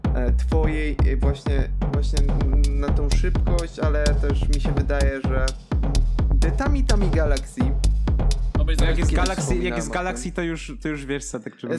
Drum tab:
HH |----------------|--x---x---x---x-|--x---x---x---x-|--x---x---x---x-|
T2 |o----o----o----o|---o----o----o--|--o----o----o---|-o----o----o----|
BD |o---o---o---o---|o---o---o---o---|o---o---o---o---|o---o---o---o---|

HH |--x---x---x---x-|----------------|
T2 |o----o----o----o|----------------|
BD |o---o---o---o---|----------------|